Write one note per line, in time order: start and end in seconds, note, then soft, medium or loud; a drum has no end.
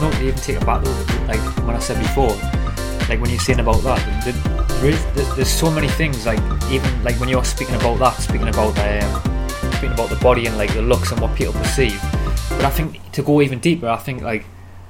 0.00 0.11 G1 loud
0.00 0.18 G3 medium
0.00 0.18 F4 medium
0.00 1.30 G4 medium
0.00 0.18 G4 medium
0.00 0.18 A4 medium
0.00 0.18 A#4 medium
0.00 0.27 C5 loud
0.00 0.18 E5 medium
0.00 1.30 F5 medium
0.00 1.32 G5 medium
0.00 3.45 A#5 medium
0.00 shaker soft
0.13 kick loud
0.13 clap loud
0.13 shaker soft
0.27 0.35 G1 loud
0.27 clap soft
0.37 open hi-hat loud
0.37 shaker medium
0.51 0.59 G1 medium
0.51 shaker soft
0.61 0.77 G3 medium
0.61 0.77 F4 medium
0.61 0.77 G4 medium
0.61 0.77 A4 medium
0.61 0.77 A#4 medium
0.61 0.77 D5 loud
0.61 kick loud
0.61 shaker soft
0.75 1.29 D2 loud
0.75 high woodblock medium
0.85 1.01 G3 loud
0.85 1.01 F4 medium
0.85 1.01 G4 medium
0.85 1.01 A4 medium
0.85 1.01 A#4 medium
0.85 1.01 D5 loud
0.85 open hi-hat loud
0.85 shaker medium
0.99 shaker soft
1.09 1.25 C4 medium
1.09 1.25 F4 medium
1.09 1.25 G4 medium
1.09 1.25 A4 medium
1.09 1.25 A#4 medium
1.09 1.25 D5 loud
1.09 kick loud
1.09 clap loud
1.09 shaker soft
1.33 1.52 C2 medium
1.33 1.49 C4 medium
1.33 1.49 F4 medium
1.33 1.49 G4 medium
1.33 1.49 A#4 medium
1.33 1.49 C5 medium
1.33 3.47 C5 medium
1.33 1.49 E5 medium
1.33 3.47 D6 medium
1.33 3.47 F6 loud
1.33 open hi-hat loud
1.33 shaker medium
1.47 high woodblock medium
1.47 shaker soft
1.57 1.67 C2 loud
1.57 1.83 C4 medium
1.57 1.83 F4 medium
1.57 1.83 G4 medium
1.57 1.83 A#4 medium
1.57 1.83 C5 medium
1.57 1.83 D5 loud
1.57 kick loud
1.57 shaker soft
1.81 1.92 D5 medium
1.81 open hi-hat loud
1.81 shaker medium
1.95 2.03 C2 loud
1.95 2.10 C4 medium
1.95 2.10 F4 medium
1.95 2.10 G4 medium
1.95 2.10 A#4 medium
1.95 2.10 C5 medium
1.95 2.10 D5 loud
1.95 shaker soft
2.05 2.14 F5 loud
2.05 kick loud
2.05 clap loud
2.05 shaker soft
2.19 2.27 C2 loud
2.19 2.26 F5 medium
2.29 2.47 F5 medium
2.29 open hi-hat loud
2.29 shaker medium
2.43 2.51 C2 medium
2.43 shaker soft
2.53 2.69 C4 medium
2.53 2.69 F4 medium
2.53 2.69 G4 medium
2.53 2.69 A#4 medium
2.53 2.69 C5 medium
2.53 2.69 D5 medium
2.53 kick loud
2.53 shaker soft
2.67 3.21 G1 loud
2.67 high woodblock medium
2.77 3.03 C4 medium
2.77 3.03 F4 medium
2.77 3.03 G4 medium
2.77 3.03 A#4 medium
2.77 3.03 C5 medium
2.77 3.03 D5 medium
2.77 open hi-hat loud
2.77 shaker medium
2.91 shaker soft
3.01 kick loud
3.01 clap loud
3.01 shaker soft
3.25 3.44 F2 medium
3.25 open hi-hat loud
3.25 shaker medium
3.39 high woodblock medium
3.39 shaker soft
3.49 3.59 D2 loud
3.49 3.65 D3 medium
3.49 3.65 E4 medium
3.49 3.65 F4 medium
3.49 3.65 G4 medium
3.49 3.65 C5 medium
3.49 5.39 D5 medium
3.49 3.65 D5 medium
3.49 5.39 C6 medium
3.49 5.39 E6 medium
3.49 5.39 F6 medium
3.49 5.39 G6 loud
3.49 kick loud
3.49 shaker soft
3.73 kick medium
3.73 open hi-hat loud
3.73 shaker medium
3.87 3.95 D2 loud
3.87 4.02 D3 medium
3.87 4.02 E4 medium
3.87 4.02 F4 medium
3.87 4.02 G4 medium
3.87 4.02 C5 medium
3.87 4.02 E5 medium
3.87 shaker soft
3.97 4.35 G5 loud
3.97 kick loud
3.97 clap loud
3.97 shaker soft
4.11 4.19 D2 loud
4.11 clap soft
4.21 open hi-hat loud
4.21 shaker medium
4.35 4.43 D2 medium
4.35 shaker soft
4.45 4.61 D3 medium
4.45 4.61 E4 medium
4.45 4.61 F4 medium
4.45 4.61 G4 medium
4.45 4.61 C5 medium
4.45 4.61 D5 loud
4.45 kick loud
4.45 shaker soft
4.59 high woodblock medium
4.69 4.85 D3 medium
4.69 4.85 E4 medium
4.69 4.85 F4 medium
4.69 4.85 G4 medium
4.69 4.85 C5 medium
4.69 4.85 D5 loud
4.69 open hi-hat loud
4.69 shaker medium
4.83 5.13 D2 medium
4.83 shaker soft
4.93 5.09 D3 medium
4.93 5.09 E4 medium
4.93 5.09 F4 medium
4.93 5.09 G4 medium
4.93 5.09 C5 medium
4.93 5.09 D5 loud
4.93 kick loud
4.93 clap loud
4.93 shaker soft
5.17 5.36 C2 loud
5.17 5.33 E4 medium
5.17 5.33 F4 medium
5.17 5.33 G4 medium
5.17 5.33 C5 medium
5.17 5.33 E5 medium
5.17 open hi-hat loud
5.17 shaker medium
5.31 high woodblock medium
5.31 shaker soft
5.41 5.51 G1 loud
5.41 5.67 G3 medium
5.41 5.67 F4 medium
5.41 5.67 G4 medium
5.41 8.98 G4 medium
5.41 5.67 A4 medium
5.41 5.67 A#4 medium
5.41 5.67 D5 loud
5.41 8.98 F5 medium
5.41 7.31 A5 medium
5.41 11.13 A#5 loud
5.41 kick loud
5.41 ride medium
5.41 shaker soft
5.65 5.76 D5 medium
5.65 open hi-hat loud
5.65 ride medium
5.65 shaker medium
5.79 5.87 G1 loud
5.79 5.94 G3 medium
5.79 5.94 F4 medium
5.79 5.94 G4 medium
5.79 5.94 A4 medium
5.79 5.94 A#4 medium
5.79 5.95 C5 loud
5.79 5.94 D5 medium
5.79 shaker soft
5.89 kick loud
5.89 clap loud
5.89 ride medium
5.89 shaker soft
6.03 6.11 G1 loud
6.13 open hi-hat loud
6.13 ride medium
6.13 shaker medium
6.27 6.35 G1 medium
6.27 shaker soft
6.37 6.53 G3 medium
6.37 6.53 F4 medium
6.37 6.53 G4 medium
6.37 6.53 A4 medium
6.37 6.53 A#4 medium
6.37 6.53 D5 medium
6.37 kick loud
6.37 ride medium
6.37 shaker soft
6.51 7.05 D2 loud
6.51 high woodblock medium
6.61 6.87 G3 medium
6.61 6.87 F4 medium
6.61 6.87 G4 medium
6.61 6.87 A4 medium
6.61 6.87 A#4 medium
6.61 6.87 D5 medium
6.61 open hi-hat loud
6.61 ride medium
6.61 shaker medium
6.75 shaker soft
6.85 kick loud
6.85 clap loud
6.85 ride medium
6.85 shaker soft
7.09 7.28 A#1 medium
7.09 open hi-hat loud
7.09 ride medium
7.09 shaker medium
7.23 high woodblock medium
7.23 shaker soft
7.33 7.43 G1 loud
7.33 7.49 G3 medium
7.33 7.49 F4 medium
7.33 7.49 G4 medium
7.33 7.49 A4 medium
7.33 7.49 A#4 medium
7.33 7.49 D5 medium
7.33 8.99 G5 medium
7.33 kick loud
7.33 ride medium
7.33 shaker soft
7.57 7.95 C5 loud
7.57 open hi-hat loud
7.57 ride medium
7.57 shaker medium
7.71 7.79 G1 loud
7.71 7.86 G3 medium
7.71 7.86 F4 medium
7.71 7.86 G4 medium
7.71 7.86 A4 medium
7.71 7.86 A#4 medium
7.71 7.86 E5 medium
7.71 shaker soft
7.81 kick loud
7.81 clap loud
7.81 ride medium
7.81 shaker soft
7.95 8.03 G1 loud
7.95 clap soft
8.05 open hi-hat loud
8.05 ride medium
8.05 shaker medium
8.19 8.27 G1 medium
8.19 shaker soft
8.29 8.45 G3 loud
8.29 8.45 F4 medium
8.29 8.45 G4 medium
8.29 8.45 A4 medium
8.29 8.45 A#4 medium
8.29 8.45 D5 loud
8.29 kick loud
8.29 ride medium
8.29 shaker soft
8.43 8.97 D2 loud
8.43 high woodblock medium
8.53 8.69 G3 loud
8.53 8.69 F4 medium
8.53 8.69 G4 medium
8.53 8.69 A4 medium
8.53 8.69 A#4 medium
8.53 8.69 D5 loud
8.53 open hi-hat loud
8.53 ride medium
8.53 shaker medium
8.67 shaker soft
8.77 8.93 C4 medium
8.77 8.93 F4 medium
8.77 8.93 G4 medium
8.77 8.93 A4 medium
8.77 8.93 A#4 medium
8.77 8.93 D5 loud
8.77 kick loud
8.77 clap loud
8.77 ride medium
8.77 shaker soft
9.01 9.20 C2 medium
9.01 9.17 C4 medium
9.01 9.17 F4 medium
9.01 9.17 G4 medium
9.01 9.17 A#4 medium
9.01 9.17 C5 medium
9.01 11.15 C5 medium
9.01 9.17 E5 medium
9.01 11.15 D6 medium
9.01 12.85 F6 medium
9.01 open hi-hat loud
9.01 ride medium
9.01 shaker medium
9.15 high woodblock medium
9.15 shaker soft
9.25 9.35 C2 loud
9.25 9.51 C4 medium
9.25 9.51 F4 medium
9.25 9.51 G4 medium
9.25 9.51 A#4 medium
9.25 9.51 C5 medium
9.25 9.51 D5 loud
9.25 kick loud
9.25 ride medium
9.25 shaker soft
9.49 9.60 D5 loud
9.49 open hi-hat loud
9.49 ride medium
9.49 shaker medium
9.63 9.71 C2 loud
9.63 9.78 C4 medium
9.63 9.78 F4 medium
9.63 9.78 G4 medium
9.63 9.78 A#4 medium
9.63 9.78 C5 medium
9.63 9.78 D5 loud
9.63 shaker soft
9.73 9.82 F5 medium
9.73 kick loud
9.73 clap loud
9.73 ride medium
9.73 shaker soft
9.87 9.95 C2 loud
9.87 9.93 F5 medium
9.97 10.15 F5 medium
9.97 open hi-hat loud
9.97 ride medium
9.97 shaker medium
10.11 10.19 C2 medium
10.11 shaker soft
10.21 10.37 C4 medium
10.21 10.37 F4 medium
10.21 10.37 G4 medium
10.21 10.37 A#4 medium
10.21 10.37 C5 medium
10.21 10.37 D5 medium
10.21 kick loud
10.21 ride medium
10.21 shaker soft
10.35 10.89 G1 loud
10.35 high woodblock medium
10.45 10.71 C4 medium
10.45 10.71 F4 medium
10.45 10.71 G4 medium
10.45 10.71 A#4 medium
10.45 10.71 C5 medium
10.45 10.71 D5 medium
10.45 open hi-hat loud
10.45 ride medium
10.45 shaker medium
10.59 shaker soft
10.69 kick loud
10.69 clap loud
10.69 ride medium
10.69 shaker soft
10.93 11.12 F2 medium
10.93 open hi-hat loud
10.93 ride medium
10.93 shaker medium
11.07 high woodblock medium
11.07 shaker soft
11.17 11.27 D2 loud
11.17 11.33 D3 medium
11.17 11.33 E4 medium
11.17 11.33 F4 medium
11.17 11.33 G4 medium
11.17 11.33 C5 medium
11.17 12.85 D5 medium
11.17 11.33 D5 medium
11.17 12.85 C6 medium
11.17 12.85 E6 medium
11.17 12.85 G6 loud
11.17 kick loud
11.17 ride medium
11.17 shaker soft
11.41 kick medium
11.41 open hi-hat loud
11.41 ride medium
11.41 shaker medium
11.55 11.63 D2 loud
11.55 11.70 D3 medium
11.55 11.70 E4 medium
11.55 11.70 F4 medium
11.55 11.70 G4 medium
11.55 11.70 C5 medium
11.55 11.70 E5 medium
11.55 shaker soft
11.65 12.03 G5 loud
11.65 kick loud
11.65 clap loud
11.65 ride medium
11.65 shaker soft
11.79 11.87 D2 loud
11.79 clap soft
11.89 open hi-hat loud
11.89 ride medium
11.89 shaker medium
12.03 12.11 D2 medium
12.03 shaker soft
12.13 12.29 D3 medium
12.13 12.29 E4 medium
12.13 12.29 F4 medium
12.13 12.29 G4 medium
12.13 12.29 C5 medium
12.13 12.29 D5 loud
12.13 kick loud
12.13 ride medium
12.13 shaker soft
12.27 12.81 A1 loud
12.27 high woodblock medium
12.37 open hi-hat loud
12.37 ride medium
12.37 shaker medium
12.51 12.66 D3 loud
12.51 12.66 E4 medium
12.51 12.66 F4 medium
12.51 12.66 G4 medium
12.51 12.66 C5 medium
12.51 12.66 F5 loud
12.51 shaker soft
12.61 kick loud
12.61 clap loud
12.61 ride medium
12.61 shaker soft
12.75 12.84 D3 medium
12.75 12.84 E4 medium
12.75 12.84 F4 medium
12.75 12.84 G4 medium
12.75 12.84 C5 medium
12.75 12.84 D5 medium